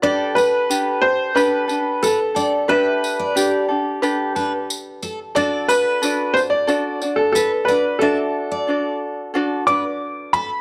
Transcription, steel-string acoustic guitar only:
X:1
M:4/4
L:1/16
Q:1/4=90
K:G
V:1 name="Steel-string acoustic guitar"
A2 B4 z6 B z d z | e z2 d3 z4 B z3 A z | A2 B4 z6 B z d z | e z2 d3 z4 B z3 A z |]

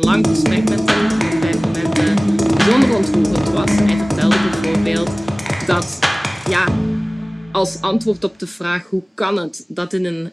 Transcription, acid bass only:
X:1
M:4/4
L:1/8
Q:1/4=140
K:Alyd
V:1 name="Acid bass" clef=bass
A,,,3 E,,, A,,, A,,,3 | z3 E,, z E,, E,,, B,,, | C,,3 G,,, C,, C,,3 | z6 z A,,,- |
A,,,6 z2 | z8 |]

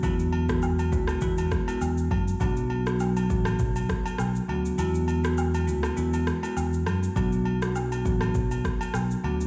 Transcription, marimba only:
X:1
M:4/4
L:1/16
Q:"Swing 16ths" 1/4=101
K:Bdor
V:1 name="Marimba"
[G,B,EF]3 [G,B,EF]3 [G,B,EF]2 [G,B,EF]3 [G,B,EF] z4 | [F,B,DF]3 [F,B,DF] z2 [F,B,DF] z6 z [F,B,DF] z | [G,B,EF]3 [G,B,EF]3 [G,B,EF]2 [G,B,EF]3 [G,B,EF] z4 | [F,B,DF]3 [F,B,DF] z2 [F,B,DF] z6 z [F,B,DF] z |]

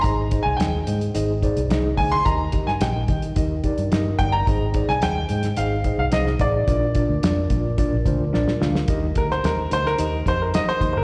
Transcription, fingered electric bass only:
X:1
M:4/4
L:1/16
Q:1/4=109
K:Eb
V:1 name="Fingered electric bass" clef=bass
A,,,3 C,, E,,2 A,,2 A,,,3 C,, C,,2 D,,2 | E,,3 G,, B,,,2 E,2 E,,3 G,, G,,2 G,,,2 | A,,,3 C,, E,,2 A,,2 A,,,3 C,, C,,2 =A,,,2 | B,,,3 D,, F,,2 B,,2 z B,,, D,, D,, B,,, z D,,2 |
E,,2 D,,2 E,,2 D,,2 E,,2 F,,3 z E,, G,,, |]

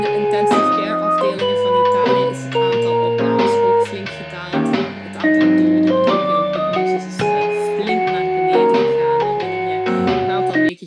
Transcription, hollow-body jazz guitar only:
X:1
M:4/4
L:1/8
Q:"Swing" 1/4=90
K:Abmix
V:1 name="Hollow-body jazz guitar"
z [F,CE]3 z4 | z [B,DAc] z3 [E,B,D=G] z2 | [G,CE]4- [G,CE] z3 | z [E,B,DG] z3 [G,B,C] z2 |]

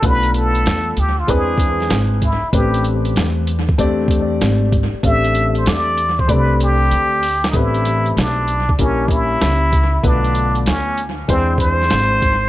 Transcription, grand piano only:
X:1
M:4/4
L:1/8
Q:"Swing 16ths" 1/4=96
K:Am
V:1 name="Grand piano"
[A,B,^CDFB]3 z [^G,=CDEB]3 z | [A,CDGB]3 z [A,CDGd]3 z | [A,CDGA]3 z [A,CDGd]3 z | [A,B,CDGB]3 z [G,^A,^CE^A]3 z |
[D,A,B,FB]3 z [^G,CDEc]3 z |]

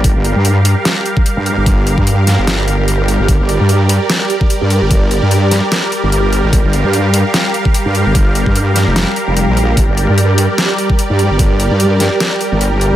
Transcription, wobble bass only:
X:1
M:4/4
L:1/16
Q:"Swing 16ths" 1/4=148
K:Gm
V:1 name="Wobble bass" clef=bass
G,,, G,,,2 G,,4 z6 G,,2 G,,,- | G,,,3 G,,4 G,,,8 G,,, | G,,, G,,,2 G,,4 z6 G,,2 G,,,- | G,,,3 G,,4 z4 G,,,4 _A,,, |
G,,, G,,,2 G,,4 z6 G,,2 G,,,- | G,,,3 G,,4 F,,,2 z2 F,,,2 B,,,3 | G,,, G,,,2 G,,4 z6 G,,2 G,,,- | G,,,3 G,,4 z4 G,,,4 _A,,, |]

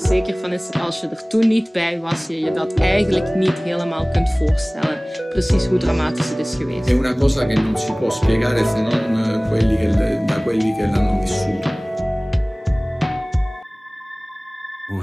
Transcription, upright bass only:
X:1
M:4/4
L:1/16
Q:"Swing 16ths" 1/4=88
K:Edor
V:1 name="Upright bass" clef=bass
z16 | E,,,3 z4 E,,, B,,,2 z4 z ^A,,, | B,,,2 C,, z3 B,,,2 z2 A,,,3 z3 | A,,,3 z4 A,,, E,,2 z4 z ^E,,, |
F,,,2 G,,, z3 F,,,2 z2 E,,,3 z3 |]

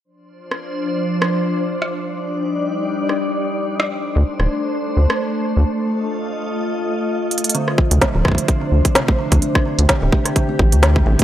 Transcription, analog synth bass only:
X:1
M:4/4
L:1/16
Q:"Swing 16ths" 1/4=128
K:Dphr
V:1 name="Analog synth bass" clef=bass
z16 | z16 | z3 D,, z D,,, z4 D,, z4 D,, | z16 |
z3 D,, z D,,, z4 D,, z4 D,, | z3 D,, z D,,, z4 A,,, D,,3 A,,, z |]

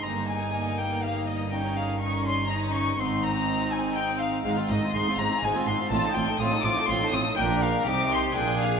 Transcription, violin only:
X:1
M:3/4
L:1/8
Q:1/4=123
K:Ab
V:1 name="Violin"
b a2 g f e | g f d' c' b d' | c' b2 a g f | [K:Fdor] f e c' b a c' |
=a g e' d' c' e' | g f d' c' g f |]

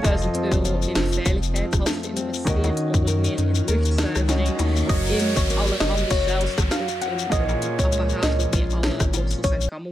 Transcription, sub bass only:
X:1
M:4/4
L:1/16
Q:"Swing 16ths" 1/4=99
K:Gblyd
V:1 name="Sub bass" clef=bass
F,,,2 z G,,,3 F,,,2 F,,,3 G,,, z4 | E,,2 z G,,3 G,,2 E,,3 D,,3 E,,2 | G,,,2 z A,,,3 G,,,2 G,,,3 A,,, z4 | B,,,2 z D,,3 D,,2 B,,,3 A,,,3 B,,,2 |]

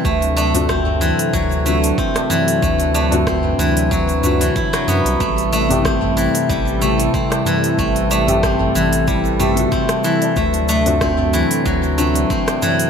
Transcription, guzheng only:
X:1
M:4/4
L:1/16
Q:"Swing 16ths" 1/4=93
K:Dmix
V:1 name="Guzheng"
A,2 A,2 C z E, z F,2 A,2 C z E, z | A,2 A,2 C z E, z F, z A, E, E F, B, z | A,2 A,2 C z E, z G,2 A,2 C z E, z | A,2 A,2 C z E, z G,2 A,2 C z E, z |
A,2 A,2 C z E, z F,2 A,2 C z E, z |]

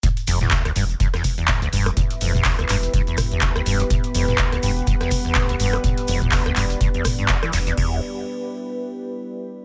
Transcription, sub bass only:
X:1
M:4/4
L:1/8
Q:"Swing 16ths" 1/4=124
K:Em
V:1 name="Sub bass" clef=bass
z E,,, z E,,, z E,,, z E,,, | z E,,, z E,,, z E,,, z E,,, | z E,,, z E,,, z E,,, z E,,, | z E,,, z E,,, z E,,, z E,,, |
E,,, z6 z |]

